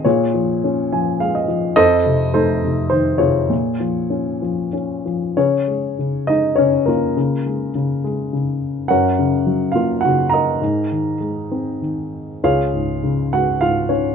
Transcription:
0.05 1.73 A#2 medium
0.05 1.45 F4 medium
0.05 1.45 G#4 medium
0.05 1.44 C#5 medium
0.34 0.91 F3 soft
0.64 1.74 C#4 medium
0.92 1.47 F3 medium
0.92 1.19 G#5 medium
1.20 1.75 G#3 soft
1.20 1.33 F5 medium
1.35 1.74 D#5 medium
1.48 1.76 F3 medium
1.76 3.46 F2 medium
1.76 2.32 A4 medium
1.76 2.32 C5 medium
1.76 2.36 D#5 loud
2.06 2.62 C3 medium
2.34 3.47 A3 medium
2.34 3.17 D#4 medium
2.34 3.17 A4 medium
2.34 2.88 C5 medium
2.64 3.18 C3 soft
2.90 3.49 D#3 medium
2.90 3.21 C5 medium
3.18 3.49 C3 soft
3.18 4.69 F4 medium
3.18 4.68 G#4 soft
3.18 4.68 C#5 medium
3.50 5.32 A#2 medium
3.80 4.40 F3 soft
4.10 4.72 C#4 soft
4.42 5.04 F3 soft
4.73 5.34 C#4 soft
5.06 5.36 F3 soft
5.37 5.97 C#3 soft
5.37 6.24 C#4 medium
5.37 6.24 G#4 medium
5.37 6.30 C#5 medium
5.68 6.27 G#3 soft
5.99 6.57 C#3 soft
6.27 7.14 G#3 soft
6.27 6.56 D#4 medium
6.27 6.55 D#5 medium
6.56 7.15 C#3 soft
6.56 6.85 C#4 medium
6.56 6.87 C#5 medium
6.86 7.71 A#3 soft
6.86 7.71 F4 soft
6.86 7.69 A#4 medium
7.17 7.74 C#3 medium
7.46 8.03 G#3 soft
7.75 8.31 C#3 soft
8.04 8.87 G#3 soft
8.33 8.88 C#3 soft
8.88 10.58 F#2 medium
8.88 9.71 F#4 medium
8.88 9.71 A#4 medium
8.88 9.71 C#5 medium
8.88 9.77 F#5 medium
9.19 10.03 C#3 soft
9.46 10.58 F#3 soft
9.72 10.59 A#3 soft
9.72 10.02 F4 medium
9.72 10.03 F5 medium
10.01 10.31 F#4 medium
10.01 10.32 F#5 medium
10.05 10.60 C#3 soft
10.30 11.16 D#5 medium
10.30 11.15 A#5 medium
10.34 11.17 A#4 medium
10.62 12.38 G#2 medium
10.91 11.80 D#3 soft
11.21 12.39 G#3 soft
11.52 12.40 C4 soft
11.82 12.41 D#3 soft
12.43 14.14 C#2 soft
12.43 13.30 F4 medium
12.43 13.30 G#4 medium
12.43 13.30 C#5 medium
12.43 13.37 F5 medium
12.74 13.61 G#2 soft
13.03 14.14 C#3 soft
13.33 14.14 G#3 soft
13.33 13.60 F#4 medium
13.33 13.60 F#5 medium
13.61 14.14 G#2 soft
13.61 13.89 F4 medium
13.61 13.91 F5 medium
13.89 14.14 C#4 soft
13.89 14.14 C#5 medium

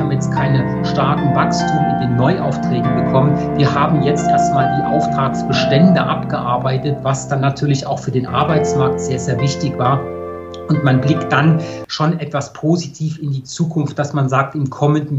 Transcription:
0.00 0.41 E2 medium
0.00 0.40 C3 medium
0.00 0.16 E3 soft
0.00 0.41 G3 medium
0.00 0.40 E4 medium
0.00 0.41 G4 medium
0.00 0.41 E5 medium
0.00 0.40 G5 medium
0.00 0.41 C6 medium
0.17 0.40 E3 medium
0.36 2.83 D2 medium
0.36 4.27 A#5 loud
0.57 2.40 D3 soft
0.76 2.62 F3 medium
0.97 1.37 A#3 medium
1.17 1.58 F4 medium
1.17 1.88 A5 loud
1.38 1.79 A#3 medium
1.59 1.99 F4 medium
1.59 4.60 G5 medium
1.80 2.20 A#3 medium
2.01 3.93 F4 medium
2.21 3.48 A#3 medium
2.41 2.88 D3 medium
2.63 3.28 F3 medium
2.84 5.61 D2 medium
2.84 5.61 D5 medium
3.06 5.06 D3 soft
3.29 5.31 F3 soft
3.49 4.83 A#3 soft
3.72 4.17 G4 medium
3.94 4.38 F4 medium
4.17 4.60 G4 medium
4.17 5.61 F5 medium
4.39 5.61 F4 soft
4.61 5.53 G4 medium
4.61 8.51 G5 loud
4.84 5.60 A#3 medium
5.07 5.60 D3 soft
5.32 5.61 F3 soft
5.51 8.49 C2 medium
5.51 8.50 G3 soft
5.51 8.49 C4 soft
5.51 8.51 G4 soft
5.55 8.52 E5 medium
8.27 11.10 F2 soft
8.33 10.99 A3 soft
8.49 11.04 C4 medium
8.49 11.10 F4 medium
8.49 11.84 A4 medium
9.39 10.73 C5 medium
9.85 11.15 D5 medium
10.74 11.84 C5 medium
10.95 11.84 A2 soft
11.00 11.84 A3 soft
11.05 11.84 C4 soft
11.11 11.84 F4 soft
11.16 11.84 D5 medium

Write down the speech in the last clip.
haben jetzt keine starken Wachstum in den Neuaufträgen bekommen. Wir haben jetzt erstmal die Auftragsbestände abgearbeitet, was dann natürlich auch für den Arbeitsmarkt sehr, sehr wichtig war. Und man blickt dann schon etwas positiv in die Zukunft, dass man sagt, im kommenden